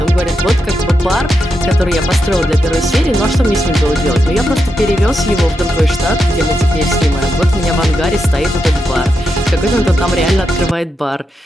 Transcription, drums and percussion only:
0.08 kick loud
0.08 closed hi-hat medium
0.18 closed hi-hat soft
0.18 high woodblock soft
0.28 clap soft
0.28 open hi-hat loud
0.38 closed hi-hat soft
0.38 high woodblock medium
0.49 kick loud
0.49 clap loud
0.49 closed hi-hat medium
0.59 closed hi-hat soft
0.69 open hi-hat loud
0.69 high woodblock soft
0.89 kick loud
0.89 closed hi-hat medium
0.89 high woodblock medium
1.00 closed hi-hat soft
1.10 open hi-hat loud
1.20 closed hi-hat soft
1.20 high woodblock soft
1.30 kick loud
1.30 clap loud
1.30 closed hi-hat medium
1.41 closed hi-hat soft
1.41 high woodblock medium
1.51 open hi-hat loud
1.61 closed hi-hat soft
1.71 kick loud
1.71 closed hi-hat medium
1.71 high woodblock soft
1.81 closed hi-hat soft
1.92 open hi-hat loud
1.92 high woodblock medium
2.02 closed hi-hat soft
2.12 kick loud
2.12 clap loud
2.12 closed hi-hat medium
2.22 clap soft
2.22 closed hi-hat soft
2.22 high woodblock soft
2.32 open hi-hat loud
2.43 closed hi-hat soft
2.43 high woodblock medium
2.53 kick loud
2.53 closed hi-hat medium
2.63 closed hi-hat soft
2.73 open hi-hat loud
2.73 high woodblock soft
2.83 closed hi-hat soft
2.94 kick loud
2.94 clap loud
2.94 closed hi-hat medium
2.94 high woodblock medium
3.04 closed hi-hat soft
3.14 open hi-hat loud
3.24 closed hi-hat soft
3.24 high woodblock soft
3.34 kick loud
3.34 closed hi-hat medium
3.45 closed hi-hat soft
3.45 high woodblock medium
3.55 clap soft
3.55 open hi-hat loud
3.75 kick loud
3.75 clap loud
3.75 closed hi-hat medium
3.75 high woodblock soft
3.85 closed hi-hat soft
3.96 open hi-hat loud
3.96 high woodblock medium
4.06 closed hi-hat soft
4.16 kick loud
4.16 closed hi-hat medium
4.26 closed hi-hat soft
4.26 high woodblock soft
4.36 open hi-hat loud
4.47 high woodblock medium
4.57 kick loud
4.57 clap loud
4.57 closed hi-hat medium
4.67 closed hi-hat soft
4.77 open hi-hat loud
4.77 high woodblock soft
4.87 closed hi-hat soft
4.98 kick loud
4.98 closed hi-hat medium
5.08 closed hi-hat soft
5.18 open hi-hat loud
5.18 high woodblock soft
5.28 closed hi-hat soft
5.38 kick loud
5.38 clap loud
5.38 closed hi-hat medium
5.38 high woodblock medium
5.49 clap soft
5.49 closed hi-hat soft
5.59 open hi-hat loud
5.69 high woodblock soft
5.79 kick loud
5.79 closed hi-hat medium
5.89 closed hi-hat soft
5.89 high woodblock medium
6.00 open hi-hat loud
6.10 closed hi-hat soft
6.20 kick loud
6.20 clap loud
6.20 closed hi-hat medium
6.20 high woodblock soft
6.30 closed hi-hat soft
6.41 open hi-hat loud
6.41 high woodblock medium
6.51 closed hi-hat soft
6.61 kick loud
6.61 closed hi-hat medium
6.71 closed hi-hat soft
6.71 high woodblock soft
6.81 clap soft
6.81 open hi-hat loud
6.92 high woodblock medium
7.02 kick loud
7.02 clap loud
7.02 closed hi-hat medium
7.12 closed hi-hat soft
7.22 open hi-hat loud
7.22 high woodblock soft
7.32 closed hi-hat soft
7.43 kick loud
7.43 closed hi-hat medium
7.43 high woodblock medium
7.53 closed hi-hat soft
7.63 open hi-hat loud
7.73 closed hi-hat soft
7.73 high woodblock soft
7.83 kick loud
7.83 clap loud
7.83 closed hi-hat medium
7.94 closed hi-hat soft
7.94 high woodblock medium
8.04 open hi-hat loud
8.14 closed hi-hat soft
8.24 kick loud
8.24 closed hi-hat medium
8.24 high woodblock soft
8.34 closed hi-hat soft
8.45 open hi-hat loud
8.45 high woodblock medium
8.65 kick loud
8.65 clap loud
8.65 closed hi-hat medium
8.75 clap soft
8.75 closed hi-hat soft
8.75 high woodblock soft
8.85 open hi-hat loud
8.96 closed hi-hat soft
8.96 high woodblock medium
9.06 kick loud
9.06 closed hi-hat medium
9.16 closed hi-hat soft
9.26 open hi-hat loud
9.26 high woodblock soft
9.36 closed hi-hat soft
9.47 kick loud
9.47 clap loud
9.47 closed hi-hat medium
9.47 high woodblock medium
9.57 closed hi-hat soft
9.67 open hi-hat loud
9.77 closed hi-hat soft
9.77 high woodblock soft
9.87 kick loud
9.87 closed hi-hat medium
9.98 closed hi-hat soft
9.98 high woodblock medium
10.08 clap soft
10.08 open hi-hat loud
10.18 closed hi-hat soft
10.28 kick loud
10.28 clap loud
10.28 closed hi-hat medium
10.28 high woodblock soft
10.38 closed hi-hat soft
10.49 open hi-hat loud
10.49 high woodblock medium
10.59 closed hi-hat soft

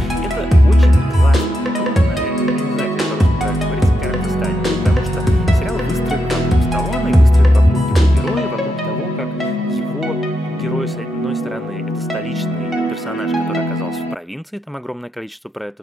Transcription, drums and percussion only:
0.10 closed hi-hat medium
0.17 closed hi-hat medium
0.24 closed hi-hat soft
0.31 closed hi-hat medium
0.51 kick loud
0.51 closed hi-hat medium
0.72 closed hi-hat medium
0.83 cross-stick loud
0.93 closed hi-hat medium
1.13 open hi-hat medium
1.34 snare loud
1.34 closed hi-hat medium
1.55 closed hi-hat medium
1.66 cross-stick loud
1.75 closed hi-hat medium
1.86 cross-stick loud
1.96 kick medium
1.96 closed hi-hat medium
2.17 closed hi-hat medium
2.38 closed hi-hat medium
2.48 cross-stick loud
2.58 closed hi-hat medium
2.79 closed hi-hat medium
2.99 snare loud
2.99 closed hi-hat medium
3.20 kick loud
3.20 closed hi-hat medium
3.41 closed hi-hat medium
3.48 closed hi-hat medium
3.55 closed hi-hat soft
3.61 closed hi-hat medium
3.82 kick loud
3.82 closed hi-hat medium
4.03 closed hi-hat medium
4.14 cross-stick loud
4.24 closed hi-hat medium
4.44 closed hi-hat medium
4.65 snare loud
4.65 closed hi-hat medium
4.86 kick loud
4.86 closed hi-hat medium
4.97 cross-stick loud
5.06 closed hi-hat medium
5.13 closed hi-hat medium
5.20 closed hi-hat soft
5.27 kick medium
5.27 closed hi-hat medium
5.48 kick loud
5.48 closed hi-hat medium
5.69 closed hi-hat medium
5.79 cross-stick loud
5.89 closed hi-hat medium
6.10 closed hi-hat medium
6.31 snare loud
6.31 closed hi-hat medium
6.51 kick medium
6.51 closed hi-hat medium
6.72 closed hi-hat medium
6.79 closed hi-hat medium
6.86 closed hi-hat soft
6.93 closed hi-hat medium
7.13 kick loud
7.13 closed hi-hat medium
7.34 closed hi-hat medium
7.45 cross-stick loud
7.55 closed hi-hat medium
7.75 open hi-hat medium
7.96 snare loud
7.96 closed hi-hat medium
8.17 closed hi-hat medium
8.27 cross-stick loud

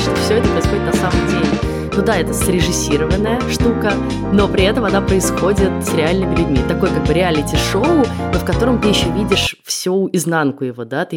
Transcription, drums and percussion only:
0.16 clap medium
0.16 ride bell medium
0.16 tambourine medium
0.44 kick medium
0.44 snare loud
0.44 ride bell medium
0.44 tambourine medium
0.64 kick loud
0.64 ride bell medium
0.64 tambourine loud
0.93 snare loud
0.93 ride bell medium
0.93 tambourine medium
1.11 kick medium
1.11 snare medium
1.11 clap medium
1.11 tambourine medium
1.28 snare medium
1.42 snare medium
1.42 tambourine soft
1.52 snare loud
1.62 kick medium
1.62 closed hi-hat medium
1.92 cross-stick medium
1.92 closed hi-hat medium
2.12 closed hi-hat medium
2.41 kick medium
2.41 cross-stick medium
2.41 closed hi-hat medium
2.61 kick loud
2.61 closed hi-hat medium
2.91 cross-stick medium
2.91 closed hi-hat medium
3.11 kick medium
3.11 closed hi-hat medium
3.40 cross-stick medium
3.40 closed hi-hat medium
3.60 kick medium
3.60 closed hi-hat medium
3.90 cross-stick medium
3.90 closed hi-hat medium
4.10 closed hi-hat medium
4.39 kick medium
4.39 cross-stick medium
4.39 closed hi-hat medium
4.58 kick loud
4.58 closed hi-hat medium
4.88 cross-stick loud
4.88 closed hi-hat medium
5.08 kick medium
5.08 closed hi-hat medium
5.37 cross-stick loud
5.37 closed hi-hat medium
5.57 kick medium
5.57 closed hi-hat medium
5.87 cross-stick medium
5.87 closed hi-hat medium
6.07 closed hi-hat medium
6.36 kick medium
6.36 cross-stick medium
6.36 closed hi-hat medium
6.56 kick medium
6.56 closed hi-hat medium
6.86 cross-stick loud
6.86 closed hi-hat medium
7.05 kick medium
7.05 closed hi-hat medium
7.35 cross-stick medium
7.35 closed hi-hat medium
7.55 kick medium
7.55 closed hi-hat medium
7.84 cross-stick medium
7.84 closed hi-hat medium
8.04 closed hi-hat medium
8.33 kick medium
8.33 cross-stick medium
8.33 closed hi-hat medium
8.52 kick loud
8.52 closed hi-hat medium
8.83 cross-stick medium
8.83 closed hi-hat medium
9.02 kick medium
9.02 closed hi-hat medium
9.32 cross-stick loud
9.32 closed hi-hat medium

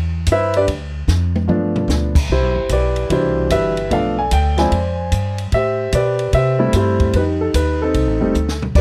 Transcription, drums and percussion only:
0.26 kick soft
0.26 hi-hat pedal medium
0.26 ride medium
0.54 ride soft
0.68 kick soft
0.68 ride medium
1.08 snare medium
1.08 hi-hat pedal medium
1.36 high tom medium
1.49 mid tom medium
1.76 floor tom medium
1.89 snare medium
1.89 hi-hat pedal medium
2.15 kick medium
2.15 crash medium
2.29 kick soft
2.69 kick soft
2.69 hi-hat pedal medium
2.69 ride medium
2.96 ride soft
3.10 kick soft
3.10 ride medium
3.50 kick soft
3.50 hi-hat pedal medium
3.50 ride medium
3.77 ride soft
3.91 kick soft
3.91 ride medium
4.31 kick soft
4.31 hi-hat pedal medium
4.31 ride medium
4.58 snare soft
4.58 ride soft
4.72 kick soft
4.72 ride medium
5.12 kick soft
5.12 hi-hat pedal medium
5.12 ride medium
5.38 ride soft
5.52 kick soft
5.52 ride medium
5.92 kick soft
5.92 hi-hat pedal medium
5.92 ride medium
6.19 ride soft
6.33 kick soft
6.33 ride medium
6.73 kick soft
6.73 hi-hat pedal medium
6.73 ride medium
7.00 kick soft
7.00 ride soft
7.13 kick soft
7.13 ride medium
7.54 kick soft
7.54 hi-hat pedal medium
7.54 ride medium
7.94 kick soft
7.94 ride medium
8.35 hi-hat pedal medium
8.49 snare medium
8.62 floor tom medium
8.75 kick medium
8.75 crash medium

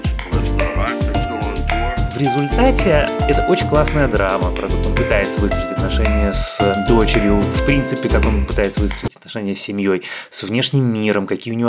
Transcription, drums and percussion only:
0.04 kick loud
0.04 closed hi-hat medium
0.04 cabasa soft
0.19 finger snap soft
0.19 closed hi-hat soft
0.32 low conga medium
0.32 cabasa medium
0.46 closed hi-hat soft
0.46 cabasa soft
0.59 finger snap loud
0.59 closed hi-hat medium
0.59 cabasa soft
0.88 cabasa medium
1.01 kick loud
1.01 closed hi-hat soft
1.01 cabasa soft
1.14 closed hi-hat medium
1.14 low conga medium
1.14 cabasa soft
1.41 kick medium
1.41 cabasa medium
1.56 closed hi-hat soft
1.56 cabasa soft
1.70 finger snap medium
1.70 closed hi-hat medium
1.70 cabasa soft
1.97 low conga medium
1.97 cabasa medium
2.11 closed hi-hat soft
2.11 cabasa soft
2.24 closed hi-hat medium
2.24 cabasa soft
2.38 closed hi-hat soft
2.52 cabasa medium
2.66 closed hi-hat soft
2.66 cabasa soft
2.79 finger snap loud
2.79 closed hi-hat medium
2.79 low conga medium
2.79 cabasa soft
2.93 closed hi-hat soft
3.07 cabasa medium
3.19 kick loud
3.19 closed hi-hat soft
3.19 cabasa soft
3.33 closed hi-hat medium
3.33 cabasa soft
3.60 low conga medium
3.60 cabasa medium
3.75 closed hi-hat soft
3.75 cabasa soft
3.88 finger snap medium
3.88 closed hi-hat soft
3.88 cabasa soft
4.14 kick medium
4.14 cabasa medium
4.29 closed hi-hat soft
4.29 cabasa soft
4.41 kick loud
4.41 closed hi-hat medium
4.41 cabasa soft
4.56 finger snap soft
4.56 closed hi-hat soft
4.70 cabasa medium
4.83 closed hi-hat soft
4.83 cabasa soft
4.97 finger snap medium
4.97 closed hi-hat medium
4.97 low conga medium
4.97 cabasa soft
5.24 cabasa medium
5.37 kick loud
5.37 closed hi-hat soft
5.37 cabasa soft
5.51 closed hi-hat medium
5.51 cabasa soft
5.77 kick medium
5.77 low conga medium
5.77 cabasa medium
5.93 closed hi-hat soft
5.93 cabasa soft
6.05 finger snap medium
6.05 closed hi-hat soft
6.05 cabasa soft
6.33 cabasa medium
6.47 closed hi-hat soft
6.47 cabasa soft
6.60 closed hi-hat medium
6.60 low conga medium
6.60 cabasa soft
6.74 closed hi-hat soft
6.87 cabasa medium
7.01 closed hi-hat soft
7.01 cabasa soft
7.14 finger snap loud
7.14 closed hi-hat medium
7.14 cabasa soft
7.41 low conga medium
7.41 cabasa medium
7.55 kick loud
7.55 closed hi-hat soft
7.55 cabasa soft
7.68 closed hi-hat medium
7.68 cabasa soft
7.96 cabasa medium
8.10 closed hi-hat soft
8.10 cabasa soft
8.23 finger snap medium
8.23 closed hi-hat soft
8.23 low conga medium
8.23 cabasa soft
8.50 kick medium
8.50 cabasa medium
8.64 closed hi-hat soft
8.64 cabasa soft
8.77 kick loud
8.77 closed hi-hat medium
8.77 cabasa soft
8.91 finger snap soft
8.91 closed hi-hat soft
9.05 low conga medium

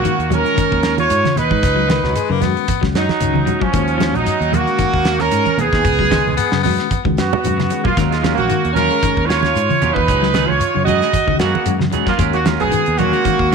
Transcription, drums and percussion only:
0.05 closed hi-hat medium
0.05 shekere loud
0.20 closed hi-hat soft
0.31 closed hi-hat medium
0.31 high conga medium
0.31 low conga medium
0.31 shekere soft
0.46 closed hi-hat soft
0.57 kick medium
0.57 closed hi-hat medium
0.57 shekere medium
0.72 kick medium
0.83 snare medium
0.83 closed hi-hat medium
0.83 shekere soft
0.98 closed hi-hat soft
0.98 high conga loud
1.10 closed hi-hat medium
1.10 shekere medium
1.25 snare soft
1.25 closed hi-hat soft
1.25 high conga medium
1.37 closed hi-hat medium
1.37 low conga medium
1.37 shekere soft
1.51 kick medium
1.51 high conga medium
1.63 kick loud
1.63 snare soft
1.63 closed hi-hat medium
1.63 shekere loud
1.90 snare medium
1.90 closed hi-hat medium
1.90 high conga loud
1.90 shekere soft
2.04 snare soft
2.04 low conga medium
2.16 closed hi-hat medium
2.16 shekere loud
2.42 snare soft
2.42 closed hi-hat medium
2.42 high conga medium
2.42 low conga medium
2.42 shekere soft
2.57 closed hi-hat soft
2.68 kick medium
2.68 closed hi-hat medium
2.68 high conga medium
2.68 shekere loud
2.83 kick medium
2.83 snare soft
2.95 snare medium
2.95 closed hi-hat medium
2.95 shekere soft
3.09 snare soft
3.09 high conga loud
3.20 closed hi-hat medium
3.20 shekere loud
3.35 high conga medium
3.47 closed hi-hat medium
3.47 low conga medium
3.47 shekere soft
3.61 kick medium
3.74 kick loud
3.74 closed hi-hat medium
3.74 shekere medium
3.88 closed hi-hat soft
4.00 snare medium
4.00 closed hi-hat medium
4.00 high conga loud
4.00 shekere soft
4.15 closed hi-hat soft
4.15 low conga medium
4.26 closed hi-hat medium
4.26 shekere loud
4.42 closed hi-hat soft
4.53 closed hi-hat medium
4.53 high conga medium
4.53 low conga medium
4.53 shekere soft
4.67 closed hi-hat soft
4.78 kick medium
4.78 closed hi-hat medium
4.78 shekere medium
4.94 kick medium
5.05 snare medium
5.05 closed hi-hat medium
5.05 shekere soft
5.20 snare soft
5.20 closed hi-hat soft
5.20 high conga loud
5.31 closed hi-hat medium
5.31 shekere medium
5.46 closed hi-hat soft
5.46 high conga medium
5.58 closed hi-hat medium
5.58 low conga medium
5.58 shekere soft
5.73 kick medium
5.73 snare soft
5.85 kick loud
5.85 closed hi-hat medium
5.85 shekere loud
5.99 kick medium
6.11 kick medium
6.11 snare medium
6.11 closed hi-hat medium
6.11 high conga loud
6.11 shekere soft
6.27 high conga medium
6.27 low conga medium
6.38 closed hi-hat medium
6.38 shekere loud
6.52 snare medium
6.64 snare soft
6.64 open hi-hat medium
6.64 high conga medium
6.64 low conga medium
6.64 shekere soft
6.78 snare soft
6.78 closed hi-hat soft
6.91 kick medium
6.91 closed hi-hat medium
6.91 high conga medium
6.91 shekere medium
7.05 kick medium
7.05 high conga medium
7.17 snare medium
7.17 closed hi-hat medium
7.17 high conga loud
7.17 shekere soft
7.33 low conga loud
7.44 closed hi-hat medium
7.44 low conga loud
7.44 shekere medium
7.59 snare soft
7.59 low conga medium
7.70 closed hi-hat medium
7.70 shekere soft
7.85 kick medium
7.85 low conga loud
7.97 kick loud
7.97 snare soft
7.97 closed hi-hat medium
7.97 shekere medium
8.12 snare soft
8.12 closed hi-hat soft
8.24 snare medium
8.24 closed hi-hat medium
8.24 high conga loud
8.24 shekere soft
8.38 closed hi-hat soft
8.38 high conga medium
8.50 closed hi-hat medium
8.50 shekere loud
8.65 closed hi-hat soft
8.76 closed hi-hat medium
8.76 high conga medium
8.76 low conga medium
8.76 shekere soft
8.91 closed hi-hat soft
9.03 kick medium
9.03 closed hi-hat medium
9.03 shekere medium
9.17 kick medium
9.30 snare medium
9.30 closed hi-hat medium
9.30 shekere soft
9.43 snare soft
9.43 closed hi-hat soft
9.43 high conga loud
9.55 closed hi-hat medium
9.55 shekere medium
9.70 closed hi-hat soft
9.70 high conga medium
9.82 closed hi-hat medium
9.82 low conga medium
9.82 shekere soft
9.96 kick medium
9.96 high conga medium
10.08 kick medium
10.08 closed hi-hat medium
10.08 shekere loud
10.23 snare soft
10.34 snare medium
10.34 closed hi-hat medium
10.34 high conga loud
10.34 shekere soft
10.49 high conga medium
10.60 closed hi-hat medium
10.60 shekere loud
10.87 closed hi-hat medium
10.87 high conga medium
10.87 low conga medium
10.87 shekere soft
11.02 snare soft
11.02 closed hi-hat soft
11.13 kick medium
11.13 closed hi-hat medium
11.13 high conga medium
11.13 shekere medium
11.28 kick medium
11.39 snare medium
11.39 closed hi-hat medium
11.39 shekere soft
11.55 high conga loud
11.66 closed hi-hat medium
11.66 shekere medium
11.81 snare soft
11.81 high conga medium
11.92 closed hi-hat medium
11.92 low conga medium
11.92 shekere soft
12.06 kick medium
12.06 snare soft
12.19 kick loud
12.19 closed hi-hat medium
12.19 shekere loud
12.33 closed hi-hat soft
12.46 snare medium
12.46 closed hi-hat medium
12.46 high conga loud
12.46 shekere soft
12.60 closed hi-hat soft
12.60 low conga medium
12.72 closed hi-hat medium
12.72 shekere loud
12.86 closed hi-hat soft
12.98 closed hi-hat medium
12.98 high conga medium
12.98 low conga medium
12.98 shekere soft
13.13 closed hi-hat soft
13.25 kick medium
13.25 closed hi-hat medium
13.25 high conga medium
13.25 shekere medium
13.39 kick medium

